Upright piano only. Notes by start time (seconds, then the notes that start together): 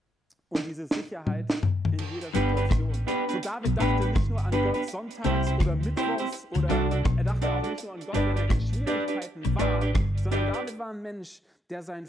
2.34 B3 D4 G4 B4
3.07 B3 D4 G4 B4
3.79 B3 D4 G4 B4
4.02 G4 B4
4.52 B3 D4 G4 B4
5.24 C4 E4 G4 C5
5.96 C4 E4 G4 C5
6.69 D4 F#4 A4 D5
6.91 A4 D5
7.28 A4 D5
7.41 D4 F#4 A4 D5
8.14 D4 G4 B4 D5
8.86 D4 G4 B4 D5
9.59 D4 G4 B4 D5
9.82 B4 D5
10.31 D4 G4 B4 D5